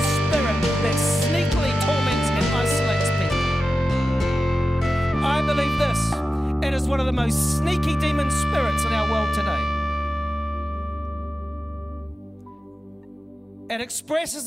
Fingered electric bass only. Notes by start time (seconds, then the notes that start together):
Already playing: G1
0.33 D2
0.63 G1
1.52 G1
2.12 D2
2.42 G1
3.31 F1
3.90 C2
4.21 F1
5.14 D2
5.78 A1
6.12 D2
7.18 D2